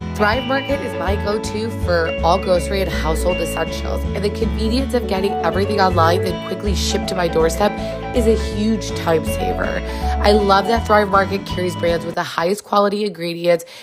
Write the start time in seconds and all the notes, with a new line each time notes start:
Already playing: E2 B2 E3 G#3 D4 E4
0.18 E3 G#3 D4 E4 G#5 B5
0.31 A2 E3 A3 C#4 E4 G5 B5
0.55 A3 C#4 E4 G5 B5
0.69 F#2 A2 E3 A3 C#4 E4 C#5 A5
0.93 A3 C#4 E4 C#5 A5
1.06 E2 E3 A3 C#4 E4 C#5 A5
1.30 A3 C#4 E4 A5, muted upright bass stroke
1.44 G2 A2 E3 A3 C#4 E4
1.68 A3 C#4 E4
1.81 E2 A2 E3 A3 C#4 E4
2.04 A3 C#4 E4 C#5
2.18 D2 A2 E3 A3 C#4 E4
2.42 A3 C#4 E4 B4
2.55 C#2 E3 A3 C#4 E4 C#5
2.79 A3 C#4 E4
2.92 B1 A2 E3 A3 C#4 E4 B4
3.15 C#4 E4 A4
3.20 A3
3.29 A1 A2 E3 A3 C#4 E4 C#5
3.54 A3 C#4 E4
3.66 C#2 A2 E3 A3 C#4 E4
3.90 A3 C#4 E4
4.03 E2 E3 A3 C#4 E4
4.27 A3 C#4 E4
4.41 C#2 A2 E3 A3 C#4 E4
4.64 A3 C#4 E4
4.77 D2 D3 A3 D4 F#4
5.02 A3 D4 F#4
5.14 E2 D3 A3 D4 F#4 A5
5.28 F#5
5.39 A3 D4 F#4 E5
5.52 F#2 D3 A3 D4 F#4 D5
5.65 C#5
5.76 A3 D4 F#4 B4
5.90 G2 D3 A3 D4 F#4 A4
6.03 F#4
6.14 A3 D4 E4 F#4
6.28 A2 E3 A3 C#4 E4
6.52 A3 C#4 E4
6.64 D2 A2 E3 A3 C#4 E4
6.90 A3 C#4 E4 G5
7.02 C#2 E3 A3 C#4 E4 E5
7.16 C5
7.27 A3 C#4 E4 G5
7.39 B1 A2 E3 A3 C#4 E4 E5
7.54 C5
7.64 A3 C#4 E4 G5, muted upright bass stroke
7.78 A1 A2 E3 A3 C#4 E4 E5
7.91 C5
8.00 A3 C#4 E4 G5
8.14 C#2 A2 E3 A3 C#4 E4 E5
8.27 C5
8.38 A3 C#4 E4 A4
8.52 A1 E3 A3 C#4 E4
8.75 A3 C#4 E4
8.88 F#1 A2 E3 A3 C#4 E4
9.12 A3 C#4 E4
9.25 E1 A2 E3 A3 C#4 E4 C#5
9.39 F#5
9.49 A3 C#4 E4 E5
9.62 B1 A2 E3 A3 C#4 E4 C#5
9.76 E5
9.87 A3 C#4 E4 A5
9.99 C#2 E3 A3 C#4 E4 F#5
10.15 E5
10.25 A3 C#4 E4 F#5
10.38 D2 A2 E3 A3 C#4 E4 B5
10.51 A5
10.62 A3 C#4 E4 F#5
10.75 E2 B2 E3 G#3 D4 E4 B5
10.89 B5
10.99 E3 G#3 D4 E4
11.13 E2 F#2 B2 E3 G#3 D4 E4
11.36 E3 G#3 D4 E4, muted upright bass stroke
11.49 G#2 E3 G#3 D4 E4 B5
11.74 E3 G#3 D4 E4
11.87 E2 B2 E3 G#3 D4 E4